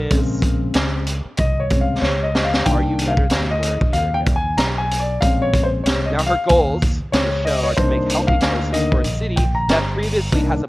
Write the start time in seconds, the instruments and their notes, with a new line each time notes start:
Already playing: grand piano A#4
0.10 fretless electric bass A#1, grand piano C#3 G#3 C4, kick, closed hi-hat
0.42 kick, closed hi-hat
0.74 fretless electric bass C#2, snare, closed hi-hat
1.07 closed hi-hat
1.37 fretless electric bass C2, grand piano D#5, kick, closed hi-hat
1.60 grand piano C#5
1.70 grand piano G#3 C4 C#4, kick, closed hi-hat
1.81 grand piano F5
2.02 fretless electric bass C#2, grand piano C#5, snare
2.23 grand piano D#5
2.35 snare
2.44 grand piano F5
2.54 snare
2.65 fretless electric bass C2, grand piano D#3 A#3 D4 G5, kick, closed hi-hat
2.99 closed hi-hat
3.08 grand piano F5
3.17 kick
3.30 fretless electric bass D2, snare, closed hi-hat
3.51 grand piano D#5
3.63 closed hi-hat
3.81 kick
3.93 fretless electric bass D#2, grand piano F5, closed hi-hat
4.14 grand piano G5
4.26 kick, closed hi-hat
4.36 grand piano G#5
4.58 fretless electric bass B1, grand piano A#5, snare, closed hi-hat
4.78 grand piano G#5
4.91 closed hi-hat
5.00 grand piano D5
5.21 fretless electric bass A#1, grand piano G#3 C4 C#4 F5, kick, closed hi-hat
5.42 grand piano C#5
5.54 kick, closed hi-hat
5.63 grand piano C5
5.84 fretless electric bass C2, grand piano C#5, snare, closed hi-hat
6.06 grand piano D#5
6.19 closed hi-hat
6.27 grand piano F5
6.36 muted fretless electric bass stroke
6.49 fretless electric bass D#2, kick, closed hi-hat
6.82 kick, closed hi-hat
7.00 muted fretless electric bass stroke
7.12 fretless electric bass C#2, grand piano C#5, snare, closed hi-hat
7.45 grand piano D#5, open hi-hat
7.63 grand piano C#5
7.77 fretless electric bass C2, grand piano A#3 D4 D#4 C5, kick, closed hi-hat
8.09 closed hi-hat
8.27 grand piano F5, kick
8.41 fretless electric bass D2, snare, closed hi-hat
8.73 grand piano D3 D#3 A#3 D#5, closed hi-hat
8.92 kick
9.04 fretless electric bass A#1, closed hi-hat
9.36 grand piano G5, kick, closed hi-hat
9.55 grand piano A#5
9.68 fretless electric bass G1, snare, closed hi-hat
10.02 open hi-hat
10.32 fretless electric bass C2, grand piano A#3 D4 D#4, kick, closed hi-hat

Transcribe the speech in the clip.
is Are you better than you were a year ago? Now, her goals in the show are to make healthy choices for a city that previously has a